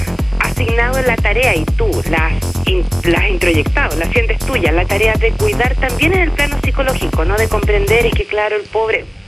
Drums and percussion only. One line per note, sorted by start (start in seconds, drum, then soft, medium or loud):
0.07 shaker medium
0.19 kick loud
0.19 shaker soft
0.44 open hi-hat loud
0.44 shaker medium
0.56 mid tom medium
0.56 shaker soft
0.68 kick loud
0.68 shaker medium
0.93 open hi-hat medium
0.93 shaker medium
1.06 shaker soft
1.18 kick loud
1.18 mid tom medium
1.18 shaker soft
1.43 open hi-hat loud
1.43 shaker medium
1.56 shaker soft
1.68 kick loud
1.68 shaker soft
1.80 mid tom medium
1.92 open hi-hat medium
1.92 shaker medium
2.05 shaker soft
2.17 kick loud
2.17 shaker medium
2.30 mid tom medium
2.42 open hi-hat loud
2.42 shaker medium
2.55 shaker soft
2.67 kick loud
2.67 shaker medium
2.92 mid tom medium
2.92 open hi-hat medium
2.92 shaker medium
3.04 shaker soft
3.16 kick loud
3.16 shaker medium
3.41 open hi-hat loud
3.41 shaker medium
3.54 mid tom medium
3.54 shaker soft
3.66 kick loud
3.66 shaker soft
3.91 open hi-hat medium
3.91 shaker medium
4.04 shaker soft
4.16 kick loud
4.16 mid tom medium
4.16 shaker medium
4.40 open hi-hat medium
4.40 shaker medium
4.53 shaker soft
4.65 kick loud
4.65 shaker medium
4.78 mid tom medium
4.90 open hi-hat medium
4.90 shaker medium
5.03 shaker medium
5.15 kick loud
5.15 shaker medium
5.40 mid tom loud
5.40 open hi-hat loud
5.40 shaker medium
5.52 shaker medium
5.64 kick loud
5.64 shaker medium
5.89 open hi-hat medium
5.89 shaker medium
6.02 mid tom medium
6.02 shaker medium
6.14 kick loud
6.14 shaker medium
6.39 open hi-hat loud
6.39 shaker medium
6.51 shaker medium
6.64 kick loud
6.64 mid tom medium
6.64 shaker medium
6.88 open hi-hat medium
6.88 shaker medium
7.01 shaker medium
7.13 kick loud
7.13 shaker medium
7.26 mid tom medium
7.38 open hi-hat loud
7.38 shaker medium
7.51 shaker medium
7.63 kick loud
7.63 shaker medium
7.87 mid tom medium
7.87 open hi-hat medium
7.87 shaker medium
8.00 shaker medium
8.12 kick loud
8.12 shaker medium